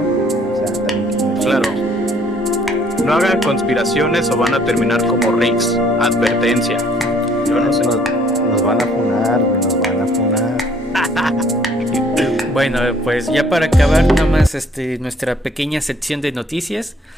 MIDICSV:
0, 0, Header, 1, 6, 480
1, 0, Start_track
1, 0, Tempo, 447761
1, 1277, Time_signature, 4, 2, 24, 8
1, 15510, End_track
2, 0, Start_track
2, 0, Title_t, "Synth texture"
2, 0, Program_c, 0, 99
2, 0, Note_on_c, 0, 65, 86
2, 0, Note_on_c, 0, 77, 81
2, 13751, Note_off_c, 0, 65, 0
2, 13751, Note_off_c, 0, 77, 0
2, 14713, Note_on_c, 0, 72, 94
2, 14721, Note_on_c, 0, 60, 92
2, 15510, Note_off_c, 0, 60, 0
2, 15510, Note_off_c, 0, 72, 0
2, 15510, End_track
3, 0, Start_track
3, 0, Title_t, "Ambient pad"
3, 0, Program_c, 1, 92
3, 0, Note_on_c, 1, 56, 65
3, 0, Note_on_c, 1, 58, 85
3, 0, Note_on_c, 1, 67, 78
3, 0, Note_on_c, 1, 72, 70
3, 0, Note_on_c, 1, 77, 87
3, 921, Note_off_c, 1, 58, 0
3, 3193, Note_off_c, 1, 56, 0
3, 3204, Note_on_c, 1, 58, 87
3, 3333, Note_on_c, 1, 65, 65
3, 3694, Note_on_c, 1, 74, 86
3, 4279, Note_off_c, 1, 72, 0
3, 7036, Note_on_c, 1, 60, 81
3, 7479, Note_on_c, 1, 70, 73
3, 7879, Note_off_c, 1, 67, 0
3, 7952, Note_off_c, 1, 65, 0
3, 8609, Note_off_c, 1, 58, 0
3, 10875, Note_on_c, 1, 58, 80
3, 11086, Note_on_c, 1, 68, 87
3, 11574, Note_on_c, 1, 72, 67
3, 11720, Note_off_c, 1, 70, 0
3, 12069, Note_off_c, 1, 60, 0
3, 12446, Note_off_c, 1, 74, 0
3, 13752, Note_off_c, 1, 77, 0
3, 13755, Note_off_c, 1, 68, 0
3, 13756, Note_off_c, 1, 58, 0
3, 13762, Note_off_c, 1, 72, 0
3, 14720, Note_on_c, 1, 56, 99
3, 15011, Note_on_c, 1, 67, 89
3, 15510, Note_off_c, 1, 56, 0
3, 15510, Note_off_c, 1, 67, 0
3, 15510, End_track
4, 0, Start_track
4, 0, Title_t, "Felt piano"
4, 0, Program_c, 2, 0
4, 0, Control_c, 2, 64, 127
4, 0, Note_on_c, 2, 62, 68
4, 0, Note_on_c, 2, 65, 70
4, 44, Note_off_c, 2, 65, 0
4, 44, Note_on_c, 2, 65, 50
4, 183, Note_on_c, 2, 67, 50
4, 668, Note_off_c, 2, 62, 0
4, 774, Note_off_c, 2, 65, 0
4, 960, Note_off_c, 2, 67, 0
4, 1276, Note_on_c, 2, 60, 50
4, 1491, Note_on_c, 2, 63, 51
4, 1622, Note_on_c, 2, 65, 48
4, 2107, Note_off_c, 2, 60, 0
4, 2217, Note_off_c, 2, 63, 0
4, 2400, Note_off_c, 2, 65, 0
4, 3200, Note_on_c, 2, 58, 59
4, 3209, Control_c, 2, 64, 0
4, 3382, Control_c, 2, 64, 127
4, 4029, Note_off_c, 2, 58, 0
4, 5112, Note_on_c, 2, 58, 52
4, 5945, Note_off_c, 2, 58, 0
4, 7050, Control_c, 2, 64, 0
4, 7215, Control_c, 2, 64, 127
4, 7989, Note_on_c, 2, 62, 51
4, 8823, Note_off_c, 2, 62, 0
4, 9428, Note_on_c, 2, 58, 61
4, 10263, Note_off_c, 2, 58, 0
4, 10891, Control_c, 2, 64, 0
4, 11053, Control_c, 2, 64, 127
4, 12796, Note_on_c, 2, 60, 65
4, 13007, Note_on_c, 2, 63, 51
4, 13147, Note_on_c, 2, 65, 48
4, 13627, Note_off_c, 2, 60, 0
4, 13735, Note_off_c, 2, 63, 0
4, 13923, Note_off_c, 2, 65, 0
4, 14232, Note_on_c, 2, 63, 68
4, 14710, Note_on_c, 2, 60, 84
4, 14728, Control_c, 2, 64, 0
4, 14892, Control_c, 2, 64, 127
4, 14905, Note_off_c, 2, 63, 0
4, 14921, Note_on_c, 2, 63, 56
4, 15051, Note_on_c, 2, 65, 55
4, 15171, Note_off_c, 2, 65, 0
4, 15187, Note_on_c, 2, 65, 63
4, 15510, Note_off_c, 2, 60, 0
4, 15510, Note_off_c, 2, 63, 0
4, 15510, Note_off_c, 2, 65, 0
4, 15510, End_track
5, 0, Start_track
5, 0, Title_t, "Detuned saw bass"
5, 0, Program_c, 3, 39
5, 14719, Note_on_c, 3, 29, 106
5, 15510, Note_off_c, 3, 29, 0
5, 15510, End_track
6, 0, Start_track
6, 0, Title_t, "Drums"
6, 320, Note_on_c, 9, 82, 47
6, 427, Note_off_c, 9, 82, 0
6, 717, Note_on_c, 9, 82, 49
6, 796, Note_off_c, 9, 82, 0
6, 796, Note_on_c, 9, 82, 51
6, 903, Note_off_c, 9, 82, 0
6, 957, Note_on_c, 9, 26, 97
6, 1064, Note_off_c, 9, 26, 0
6, 1199, Note_on_c, 9, 82, 26
6, 1275, Note_off_c, 9, 82, 0
6, 1275, Note_on_c, 9, 82, 50
6, 1382, Note_off_c, 9, 82, 0
6, 1515, Note_on_c, 9, 82, 53
6, 1622, Note_off_c, 9, 82, 0
6, 1757, Note_on_c, 9, 26, 102
6, 1757, Note_on_c, 9, 82, 53
6, 1865, Note_off_c, 9, 26, 0
6, 1865, Note_off_c, 9, 82, 0
6, 2231, Note_on_c, 9, 82, 51
6, 2338, Note_off_c, 9, 82, 0
6, 2636, Note_on_c, 9, 82, 47
6, 2714, Note_off_c, 9, 82, 0
6, 2714, Note_on_c, 9, 82, 55
6, 2821, Note_off_c, 9, 82, 0
6, 2871, Note_on_c, 9, 26, 96
6, 2978, Note_off_c, 9, 26, 0
6, 3115, Note_on_c, 9, 82, 28
6, 3194, Note_off_c, 9, 82, 0
6, 3194, Note_on_c, 9, 82, 47
6, 3302, Note_off_c, 9, 82, 0
6, 3433, Note_on_c, 9, 82, 52
6, 3540, Note_off_c, 9, 82, 0
6, 3671, Note_on_c, 9, 26, 94
6, 3671, Note_on_c, 9, 82, 51
6, 3778, Note_off_c, 9, 26, 0
6, 3778, Note_off_c, 9, 82, 0
6, 4150, Note_on_c, 9, 82, 47
6, 4258, Note_off_c, 9, 82, 0
6, 4548, Note_on_c, 9, 82, 50
6, 4626, Note_off_c, 9, 82, 0
6, 4626, Note_on_c, 9, 82, 52
6, 4733, Note_off_c, 9, 82, 0
6, 4787, Note_on_c, 9, 26, 101
6, 4895, Note_off_c, 9, 26, 0
6, 5031, Note_on_c, 9, 82, 28
6, 5111, Note_off_c, 9, 82, 0
6, 5111, Note_on_c, 9, 82, 48
6, 5218, Note_off_c, 9, 82, 0
6, 5354, Note_on_c, 9, 82, 50
6, 5461, Note_off_c, 9, 82, 0
6, 5596, Note_on_c, 9, 26, 96
6, 5596, Note_on_c, 9, 82, 49
6, 5703, Note_off_c, 9, 26, 0
6, 5703, Note_off_c, 9, 82, 0
6, 6076, Note_on_c, 9, 82, 49
6, 6183, Note_off_c, 9, 82, 0
6, 6472, Note_on_c, 9, 82, 45
6, 6556, Note_off_c, 9, 82, 0
6, 6556, Note_on_c, 9, 82, 49
6, 6663, Note_off_c, 9, 82, 0
6, 6717, Note_on_c, 9, 26, 100
6, 6824, Note_off_c, 9, 26, 0
6, 6956, Note_on_c, 9, 82, 27
6, 7034, Note_off_c, 9, 82, 0
6, 7034, Note_on_c, 9, 82, 46
6, 7142, Note_off_c, 9, 82, 0
6, 7277, Note_on_c, 9, 82, 51
6, 7384, Note_off_c, 9, 82, 0
6, 7515, Note_on_c, 9, 26, 91
6, 7515, Note_on_c, 9, 82, 49
6, 7622, Note_off_c, 9, 26, 0
6, 7622, Note_off_c, 9, 82, 0
6, 7995, Note_on_c, 9, 82, 45
6, 8102, Note_off_c, 9, 82, 0
6, 8396, Note_on_c, 9, 82, 47
6, 8480, Note_off_c, 9, 82, 0
6, 8480, Note_on_c, 9, 82, 51
6, 8587, Note_off_c, 9, 82, 0
6, 8640, Note_on_c, 9, 26, 95
6, 8747, Note_off_c, 9, 26, 0
6, 8878, Note_on_c, 9, 82, 26
6, 8953, Note_off_c, 9, 82, 0
6, 8953, Note_on_c, 9, 82, 45
6, 9060, Note_off_c, 9, 82, 0
6, 9196, Note_on_c, 9, 82, 48
6, 9303, Note_off_c, 9, 82, 0
6, 9435, Note_on_c, 9, 26, 97
6, 9435, Note_on_c, 9, 82, 48
6, 9542, Note_off_c, 9, 26, 0
6, 9542, Note_off_c, 9, 82, 0
6, 9916, Note_on_c, 9, 82, 44
6, 10024, Note_off_c, 9, 82, 0
6, 10315, Note_on_c, 9, 82, 49
6, 10397, Note_off_c, 9, 82, 0
6, 10397, Note_on_c, 9, 82, 50
6, 10504, Note_off_c, 9, 82, 0
6, 10553, Note_on_c, 9, 26, 92
6, 10661, Note_off_c, 9, 26, 0
6, 10799, Note_on_c, 9, 82, 25
6, 10874, Note_off_c, 9, 82, 0
6, 10874, Note_on_c, 9, 82, 46
6, 10982, Note_off_c, 9, 82, 0
6, 11115, Note_on_c, 9, 82, 51
6, 11222, Note_off_c, 9, 82, 0
6, 11358, Note_on_c, 9, 26, 94
6, 11358, Note_on_c, 9, 82, 50
6, 11465, Note_off_c, 9, 26, 0
6, 11465, Note_off_c, 9, 82, 0
6, 11840, Note_on_c, 9, 82, 50
6, 11947, Note_off_c, 9, 82, 0
6, 12242, Note_on_c, 9, 82, 46
6, 12321, Note_off_c, 9, 82, 0
6, 12321, Note_on_c, 9, 82, 51
6, 12428, Note_off_c, 9, 82, 0
6, 12483, Note_on_c, 9, 26, 92
6, 12591, Note_off_c, 9, 26, 0
6, 12723, Note_on_c, 9, 82, 26
6, 12804, Note_off_c, 9, 82, 0
6, 12804, Note_on_c, 9, 82, 50
6, 12911, Note_off_c, 9, 82, 0
6, 13046, Note_on_c, 9, 82, 55
6, 13153, Note_off_c, 9, 82, 0
6, 13286, Note_on_c, 9, 26, 93
6, 13286, Note_on_c, 9, 82, 53
6, 13393, Note_off_c, 9, 26, 0
6, 13393, Note_off_c, 9, 82, 0
6, 13685, Note_on_c, 9, 82, 26
6, 13792, Note_off_c, 9, 82, 0
6, 14715, Note_on_c, 9, 49, 99
6, 14715, Note_on_c, 9, 82, 56
6, 14716, Note_on_c, 9, 36, 117
6, 14822, Note_off_c, 9, 49, 0
6, 14822, Note_off_c, 9, 82, 0
6, 14824, Note_off_c, 9, 36, 0
6, 14955, Note_on_c, 9, 82, 61
6, 15062, Note_off_c, 9, 82, 0
6, 15112, Note_on_c, 9, 61, 65
6, 15192, Note_on_c, 9, 26, 107
6, 15192, Note_on_c, 9, 82, 58
6, 15219, Note_off_c, 9, 61, 0
6, 15300, Note_off_c, 9, 26, 0
6, 15300, Note_off_c, 9, 82, 0
6, 15435, Note_on_c, 9, 36, 60
6, 15510, Note_off_c, 9, 36, 0
6, 15510, End_track
0, 0, End_of_file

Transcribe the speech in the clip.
O sea, también que no. Claro. No hagan conspiraciones o van a terminar como Rix. Advertencia. Yo no sé. Nos, nos van a funar, güey, nos van a funar. Y- y, bueno, pues ya para acabar nada más este nuestra pequeña sección de noticias,